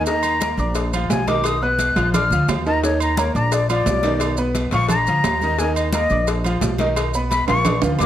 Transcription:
Already playing: D#2
0.06 D#3 D#4 D#5 A#5, cowbell, high conga, maracas
0.23 high conga, low agogo, maracas
0.41 A#3 A#4 A#5, cowbell, high conga, low timbale, low agogo, maracas
0.57 A#1 D4 D5 D6, high conga, maracas
0.75 cowbell, high conga, low agogo, maracas
0.93 F3 F4 F5, high conga, low agogo, maracas
1.10 B1 G#5, cowbell, high conga, low timbale, maracas
1.27 D#3 D#4 D#5 D6, cowbell, high conga, low agogo, maracas
1.44 D#6, cowbell, high conga, low agogo, maracas
1.62 B3 B4 B5 F#6, high conga
1.79 cowbell, high conga, low timbale, low agogo, maracas
1.96 A#1 F3 F4 F5, cowbell, high conga, low agogo, maracas
2.13 D4 D5 D6 F6, cowbell, high conga, low conga, low agogo, maracas
2.31 D2 F3 F4 F5, high conga, low conga, maracas
2.48 D#2, cowbell, high conga, low timbale, low agogo, maracas
2.66 D#3 D#4 D#5 A#5, maracas
2.83 D#3 D#4 C#5 D#5, cowbell, high conga, maracas
3.00 A#5, high conga, low agogo, maracas
3.17 A#3 A#4 C#5 A#5, cowbell, high conga, low timbale, low agogo, maracas
3.35 A#1 D4 D5 A#5 D6, high conga, maracas
3.52 D5, cowbell, high conga, low agogo, maracas
3.70 F3 F4 D5 F5, high conga, low agogo, maracas
3.86 B1, cowbell, high conga, low timbale, maracas
4.03 D#3 D#4 D5, cowbell, high conga, low agogo, maracas
4.20 cowbell, high conga, low agogo, maracas
4.37 B3 B4 B5, high conga, maracas
4.55 cowbell, high conga, low timbale, low agogo, maracas
4.71 A#1 F3 F4 F5 C#6, cowbell, high conga, low agogo, maracas
4.88 D4 D5 A#5 D6, cowbell, high conga, low conga, low agogo, maracas
5.06 D2 F3 F4 F5, high conga, maracas
5.24 D#2, cowbell, high conga, low timbale, low agogo, maracas
5.41 D#3 D#4 D#5, high conga, maracas
5.58 D#3 D#4 D#5 G#5, cowbell, high conga, maracas
5.75 D#5, high conga, low agogo, maracas
5.93 A#3 A#4 D#5 A#5, cowbell, high conga, low timbale, low agogo, maracas
6.10 A#1 D4 D5 D6, high conga, maracas
6.27 cowbell, high conga, low agogo, maracas
6.44 F3 F4 F5, high conga, low agogo, maracas
6.61 B1, cowbell, high conga, low timbale, maracas
6.78 D#3 D#4 D#5, cowbell, high conga, low agogo, maracas
6.96 cowbell, high conga, low agogo, maracas
7.14 B3 B4 B5, high conga, maracas
7.30 B5, cowbell, high conga, low timbale, low agogo, maracas
7.47 A#1 F3 F4 F5 C#6, cowbell, high conga, high timbale, low agogo, maracas
7.65 D4 D5 D6, cowbell, high conga, low conga, high timbale, low agogo, maracas
7.82 D2 F3 F4 F5, high conga, low conga, high timbale, maracas
7.99 D#2 A#2 A#3 D6, cowbell, high conga, low timbale, low agogo, maracas

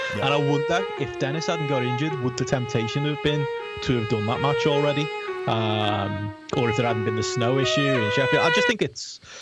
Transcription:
Already playing: C5
0.20 A#4
0.78 G#4
0.97 F4
1.34 G#4
2.11 F#4
2.49 G#4
3.24 A#4
3.62 G#4
4.35 A#4
4.75 G#4
5.27 F#4
5.47 F4
5.83 D#4
6.53 G#4
6.90 F#4
7.63 D#5
7.97 B4

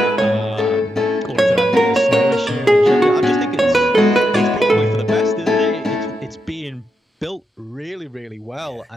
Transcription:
Already playing: B4
0.18 A2 C#5
0.57 A3 C#4 E4 A4
0.96 A3 C#4 E4 A4
1.35 F#2 C#5
1.58 B4
1.73 A#3 C#4 F#4 A#4
1.77 A#4
1.96 C#5
2.11 A#3 C#4 F#4 A#4 C#5
2.32 A#4
2.47 B2 C#5
2.67 G#4
2.86 B3 C#4 D4 F#4
3.02 F#4
3.23 B3 C#4 D4 F#4
3.59 E2 C#5
3.75 B4
3.95 G#3 B3 E4 F#4 A4
4.16 B4
4.33 G#3 B3 E4 F#4 C#5
4.62 B4
4.70 A2 A4
5.08 A3 C#4 E4 A4
5.46 A3 C#4 E4 A4
5.85 A3 C#4 E4 A4

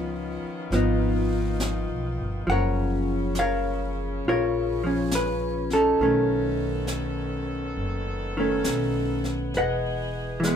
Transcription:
Already playing: C#2 D#3 F3 B3 C#4 D#4 F4 B4
0.44 muted upright bass stroke
0.71 G#1 F3 B3 D#4, brush sweep, snare
0.75 D#4
1.60 snare, hi-hat pedal
1.89 B1
2.18 G1
2.44 F#1 C#3 F3 C#4, brush sweep
2.50 C#4 A#4 C#5 F#5
3.35 snare, hi-hat pedal
3.39 A#4 C#5 F5
4.22 A#1, brush sweep
4.28 F4 A#4 C#5
4.84 F3 C#4
5.11 B4, snare, hi-hat pedal
5.70 C#4 A4, snare
5.75 D#4
5.97 B1 D#3 B3 A4, brush sweep
6.01 D#3 A3 C#4
6.87 snare, hi-hat pedal
7.75 F#1, brush sweep
8.37 D#3 A3 C#4
8.64 B1, snare, hi-hat pedal
9.24 snare
9.54 E1 E3 G#4 B4 D#5, brush sweep, snare
9.58 F#5
10.40 E3, snare, hi-hat pedal
10.44 G#3 B3

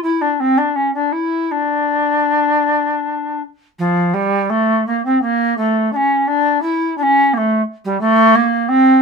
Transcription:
0.03 E4
0.21 D4
0.40 C4
0.57 D4
0.75 C#4
0.94 D4
1.12 E4
1.51 D4
3.78 F3
4.13 G3
4.49 A3
4.86 A#3
5.05 C4
5.21 A#3
5.57 A3
5.92 C#4 D4
6.27 D4
6.61 E4
6.97 D4
7.02 C#4
7.33 A3 A#3
7.84 G3
8.00 A3
8.35 A#3
8.68 C4

